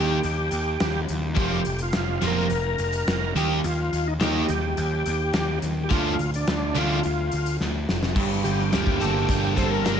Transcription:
Already playing: D#2 D#3 A#3 D#4 G4
0.23 D#2, closed hi-hat
0.51 D#2, closed hi-hat
0.80 D#2, snare, closed hi-hat
1.09 D#2, closed hi-hat
1.36 F1 F2 C3 F3 A#3 C4 F4 G4, kick, closed hi-hat
1.65 F1, closed hi-hat
1.79 F4, closed hi-hat
1.93 F1, snare, closed hi-hat
1.97 F4
2.21 F1 F2 C3 F3 A#3 C4 F4, closed hi-hat
2.27 A#4
2.50 F1, closed hi-hat
2.78 F1, closed hi-hat
2.93 closed hi-hat
3.07 F1, snare, closed hi-hat
3.35 D#2 D#3 A#3 D#4 G4, closed hi-hat
3.64 D#2 F4, closed hi-hat
3.92 D#2, closed hi-hat
4.07 D#4
4.19 D#2 D#3 A#3 D#4, snare, closed hi-hat
4.24 D#4 G4
4.49 D#2 G4, closed hi-hat
4.77 D#2, closed hi-hat
5.06 D#2, closed hi-hat
5.33 D#2, snare, closed hi-hat
5.62 D#2, closed hi-hat
5.83 G4
5.90 D2 D3 A3 D4 F4, kick, closed hi-hat
6.19 D2, closed hi-hat
6.34 D4, closed hi-hat
6.47 D2, snare, closed hi-hat
6.75 D2 D3 A3 D4 F4, closed hi-hat
7.03 D2 F4, closed hi-hat
7.32 D2, closed hi-hat
7.46 closed hi-hat
7.60 D2, snare
7.89 F1, snare
8.03 snare
8.16 G1 G2, kick, crash
8.44 G1 D3 G4, closed hi-hat
8.59 snare
8.71 D2 G3 A#3 G4, snare, closed hi-hat
8.87 kick
9.00 G1 A#3 A4, closed hi-hat
9.28 G1 A#3 D4, kick, closed hi-hat
9.56 G1 G3 A4 C5, kick, closed hi-hat
9.65 A4
9.70 A#4
9.85 G1 A#3 D4, snare, closed hi-hat

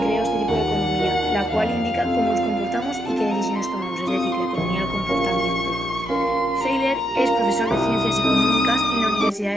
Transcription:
Already playing: A#1
0.00 C#4 F4 A#4 G#5
0.48 D#2 F#5
0.99 D#4 F#4 A#4
1.51 F2 F5
2.04 C4 F4 A4
2.82 F#5
3.06 C4 F4 A4 A5
3.31 A#5
3.55 C6
3.82 C#6
4.07 C4 F4 A4 D#6
4.33 C6
4.58 A#1 C#6
5.09 C#4 F4 A#4
6.09 C#4 F4 A#4 C6
6.61 A#5
7.16 C#4 F4 A#4
7.71 C2 D#6
8.23 C4 D#4 A4
9.20 C4 D#4 A4 D6

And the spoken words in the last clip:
creó este tipo de economía, la cual indica cómo nos comportamos y qué decisiones tomamos, es decir, la economía del comportamiento. Thaler es profesor de ciencias económicas en la Universidad